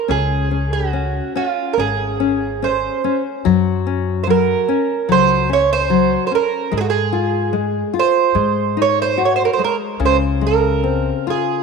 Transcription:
Already playing: twelve-string acoustic guitar A#4
0.08 upright bass C#2, nylon-string guitar C#4, twelve-string acoustic guitar G#4
0.51 nylon-string guitar C#4
0.73 twelve-string acoustic guitar F#4
0.93 nylon-string guitar C#4
1.36 nylon-string guitar C#4, twelve-string acoustic guitar F4
1.73 twelve-string acoustic guitar A#4
1.78 upright bass G#1, nylon-string guitar C#4, twelve-string acoustic guitar G#4
2.20 nylon-string guitar C#4
2.62 nylon-string guitar C#4, twelve-string acoustic guitar C5
3.04 nylon-string guitar C#4
3.45 upright bass F#2, nylon-string guitar F#3
3.87 nylon-string guitar C#4
4.24 nylon-string guitar F#3, twelve-string acoustic guitar C5
4.30 twelve-string acoustic guitar A#4
4.68 nylon-string guitar C#4
5.09 upright bass C#2, nylon-string guitar F#3, twelve-string acoustic guitar C5
5.49 nylon-string guitar C#4
5.53 twelve-string acoustic guitar C#5
5.73 twelve-string acoustic guitar C5
5.90 nylon-string guitar F#3
6.27 twelve-string acoustic guitar C5
6.31 nylon-string guitar C#4, twelve-string acoustic guitar A#4
6.71 upright bass G#2, nylon-string guitar G#3
6.78 twelve-string acoustic guitar F#4 G#4
6.90 twelve-string acoustic guitar G#4
7.13 nylon-string guitar F4
7.53 nylon-string guitar G#3
7.94 nylon-string guitar F4
7.99 twelve-string acoustic guitar C5
8.35 upright bass G#2, nylon-string guitar G#3
8.77 nylon-string guitar D#4
8.82 twelve-string acoustic guitar C#5
9.02 twelve-string acoustic guitar C5
9.18 nylon-string guitar F#4
9.25 twelve-string acoustic guitar C#5
9.36 twelve-string acoustic guitar C5
9.45 twelve-string acoustic guitar A#4
9.53 twelve-string acoustic guitar C5
9.59 nylon-string guitar G#3
9.64 twelve-string acoustic guitar A#4
10.00 upright bass C#2, nylon-string guitar C#3
10.06 twelve-string acoustic guitar C5
10.41 nylon-string guitar G#3
10.47 twelve-string acoustic guitar A#4
10.84 nylon-string guitar C4
11.27 nylon-string guitar F4, twelve-string acoustic guitar G#4

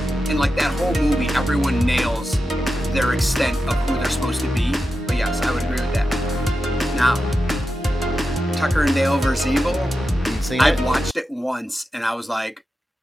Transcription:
Already playing: ambient pad F#3 D#4 A#4, synth stab D#4 A#4 D#5
0.09 detuned saw bass F1, closed hi-hat
0.26 closed hi-hat, ride bell
0.43 kick, closed hi-hat
0.60 snare, closed hi-hat, ride bell
0.78 open hi-hat
0.95 detuned saw bass F1, synth stab D#4 A#4 D#5, ambient pad F4, kick, closed hi-hat, ride bell
1.12 synth stab D#4 A#4 D#5, cross-stick, closed hi-hat
1.21 cross-stick
1.29 snare, closed hi-hat, ride bell
1.46 detuned saw bass C2, closed hi-hat
1.64 closed hi-hat, ride bell
1.81 detuned saw bass F2, kick, closed hi-hat
1.98 detuned saw bass F1, snare, closed hi-hat, ride bell
2.07 kick
2.16 open hi-hat
2.33 detuned saw bass F1, kick, closed hi-hat, ride bell
2.50 synth stab D#4 A#4 D#5, cross-stick, closed hi-hat
2.59 cross-stick
2.67 snare, closed hi-hat, ride bell
2.76 snare
2.84 detuned saw bass F1, closed hi-hat
3.02 detuned saw bass C2, closed hi-hat, ride bell
3.19 kick, closed hi-hat
3.36 snare, closed hi-hat, ride bell
3.45 synth stab D#4 A#4 D#5, kick
3.53 detuned saw bass F1, open hi-hat
3.71 detuned saw bass F1, ambient pad F3 D#4 G#4, synth stab F4 C5 F5, kick, closed hi-hat, ride bell
3.77 ambient pad G#4 F5
3.88 synth stab F4 C5 F5, ambient pad C5, cross-stick, closed hi-hat
3.97 cross-stick
4.05 snare, closed hi-hat, ride bell
4.22 detuned saw bass C2, closed hi-hat
4.40 closed hi-hat, ride bell
4.57 detuned saw bass F2, kick, closed hi-hat
4.74 detuned saw bass F1, snare, closed hi-hat, ride bell
4.83 kick
4.91 open hi-hat
5.09 detuned saw bass F1, synth stab F4 C5 F5, kick, closed hi-hat, ride bell
5.26 synth stab F4 C5 F5, cross-stick, closed hi-hat
5.43 snare, closed hi-hat, ride bell
5.52 snare
5.60 detuned saw bass F1, closed hi-hat
5.77 closed hi-hat, ride bell
5.95 kick, closed hi-hat
6.12 snare, closed hi-hat, ride bell
6.29 open hi-hat
6.46 detuned saw bass F1, ambient pad F4, synth stab F4 C5 F5, kick, closed hi-hat, ride bell
6.64 synth stab F4 C5 F5, cross-stick, closed hi-hat
6.72 cross-stick
6.81 snare, closed hi-hat, ride bell
6.98 detuned saw bass C2, closed hi-hat
7.15 closed hi-hat, ride bell
7.33 detuned saw bass F2, kick, closed hi-hat
7.50 detuned saw bass F1, snare, closed hi-hat, ride bell
7.59 kick
7.67 open hi-hat
7.84 detuned saw bass F1, synth stab F4 C5 F5, kick, closed hi-hat, ride bell
8.02 synth stab F4 C5 F5, cross-stick, closed hi-hat
8.10 cross-stick
8.19 snare, closed hi-hat, ride bell
8.28 snare
8.36 detuned saw bass F2, closed hi-hat
8.53 closed hi-hat, ride bell
8.71 kick, closed hi-hat
8.88 snare, closed hi-hat, ride bell
9.05 open hi-hat
9.22 detuned saw bass F1, ambient pad F#3 D#4 A#4, synth stab D#4 A#4 D#5, kick, closed hi-hat, ride bell
9.28 ambient pad A#4
9.37 synth stab D#4 A#4 D#5, ambient pad F#4 F#5, cross-stick, closed hi-hat
9.48 cross-stick
9.57 snare, closed hi-hat, ride bell
9.74 detuned saw bass C2, closed hi-hat
9.91 closed hi-hat, ride bell
10.09 detuned saw bass F2, kick, closed hi-hat
10.26 detuned saw bass F1, snare, closed hi-hat, ride bell
10.34 kick
10.43 open hi-hat
10.60 detuned saw bass F1, synth stab D#4 A#4 D#5, kick, closed hi-hat, ride bell
10.78 synth stab D#4 A#4 D#5, cross-stick, closed hi-hat
10.95 snare, closed hi-hat, ride bell
11.03 snare

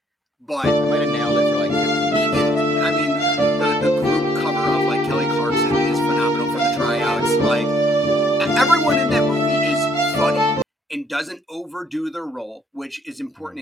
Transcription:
0.63 grand piano D3 A3 F4 A4, violin section D5
0.87 violin section D5
1.27 grand piano D3 A3 F4 G4
1.69 grand piano D3 A3 F4 A4, violin section F5
2.12 grand piano D3 A3 F4 A4, violin section E5
2.32 grand piano D3 A3 F4 A4, violin section D5
2.56 violin section E5
3.19 violin section F5
3.38 grand piano D3 A3 F4 A4, violin section D5
3.61 violin section A4
3.80 grand piano D3 A3 F4 A4, violin section C5
4.01 grand piano D3 A#3 F4 G4, violin section G4
4.25 violin section G4
4.65 grand piano D3 A#3 F4 A#4
5.07 grand piano D3 A#3 F4 A#4, violin section A#4
5.50 grand piano D3 A#3 F4 G4, violin section A4
5.71 grand piano D3 A#3 F4 A#4, violin section G4
5.94 violin section A#4
6.57 violin section F5
6.76 grand piano D3 A#3 F4 G4, violin section D5
6.99 violin section A4
7.19 grand piano D3 A#3 F4 G4, violin section A#4
7.39 grand piano D3 A3 F4 A4, violin section D5
7.63 violin section D5
8.03 grand piano D3 A3 F4 G4
8.45 grand piano D3 A3 F4 A4, violin section F5
8.88 grand piano D3 A3 F4 A4, violin section E5
9.09 grand piano D3 A3 F4 A4, violin section D5
9.32 violin section E5
9.95 violin section F5
10.14 grand piano D3 A3 F4 A4, violin section D5
10.37 violin section A4
10.57 grand piano D3 A3, violin section C5

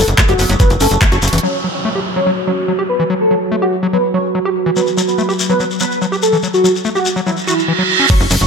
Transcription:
Already playing: synth drone F#3
0.08 analog synth bass F#1, closed hi-hat, shekere
0.18 acid bass A3, kick, clap, closed hi-hat, shekere
0.28 analog synth bass F#1, analog synth lead F#4, acid bass G4, closed hi-hat, shekere
0.39 analog synth bass F#1, synth arpeggio sound B3, open hi-hat, shekere
0.49 analog synth bass F#1, acid bass F#3, synth arpeggio sound B3, closed hi-hat, shekere
0.60 acid bass F#3, synth arpeggio sound B3, analog synth lead B4, kick, closed hi-hat, shekere
0.70 analog synth bass F#1, closed hi-hat, shekere
0.80 analog synth bass F#1, acid bass C#4, analog synth lead A4, open hi-hat, shekere
0.91 analog synth bass F#1, closed hi-hat, shekere
1.01 acid bass A3, kick, clap, closed hi-hat, shekere
1.12 analog synth bass F#1, acid bass F#4, closed hi-hat, shekere
1.22 analog synth bass F#1, closed hi-hat, shekere
1.28 closed hi-hat
1.33 analog synth bass F#1, acid bass E3, closed hi-hat, shekere
1.38 closed hi-hat
1.43 synth drone F#3, acid bass F#3, analog synth lead C#5, downlifter
1.64 acid bass F#3
1.75 analog synth lead C#5
1.85 acid bass A3
1.95 acid bass G4
2.16 acid bass F#3, analog synth lead C#5
2.27 acid bass F#3
2.47 acid bass F#3, analog synth lead C#5
2.68 acid bass F#3
2.79 acid bass G4
2.89 analog synth lead B4
2.99 acid bass E3
3.10 acid bass F#3
3.20 analog synth lead A4
3.31 acid bass F#3
3.52 acid bass A3
3.62 analog synth lead F#4, acid bass G4
3.83 acid bass F#3
3.93 acid bass F#3, analog synth lead B4
4.14 acid bass F#3, analog synth lead C#5
4.35 acid bass F#3
4.45 acid bass G4
4.66 acid bass E3
4.76 acid bass F#3, analog synth lead B4, shekere
4.87 shekere
4.97 acid bass F#3, shekere
5.08 analog synth lead B4, shekere
5.18 acid bass A3, shekere
5.29 acid bass G4, shekere
5.39 shekere
5.49 acid bass F#3, analog synth lead B4, shekere
5.60 acid bass F#3, shekere
5.71 shekere
5.80 acid bass F#3, analog synth lead B4, shekere
5.91 shekere
6.02 acid bass F#3, shekere
6.12 acid bass G4, shekere
6.22 analog synth lead A4, shekere
6.32 acid bass E3, shekere
6.43 acid bass F#3, shekere
6.54 analog synth lead F#4, shekere
6.64 acid bass F#3, shekere
6.75 shekere
6.84 acid bass A3, shekere
6.95 analog synth lead F#4, acid bass G4, shekere
7.05 shekere
7.16 acid bass F#3, shekere
7.27 acid bass F#3, analog synth lead E4, reverse cymbal, shekere
7.37 shekere
7.47 analog synth lead E4, acid bass F#4, shekere
7.59 shekere
7.68 acid bass E3
7.79 acid bass F#3
8.00 acid bass C#4
8.09 synth drone F#3, acid bass F#3, analog synth lead C#6, kick, closed hi-hat, crash, shekere
8.20 analog synth bass F#1, closed hi-hat, shekere
8.30 analog synth bass F#1, acid bass F#3, open hi-hat, shekere
8.41 analog synth bass F#1, analog synth lead C#6, closed hi-hat, shekere

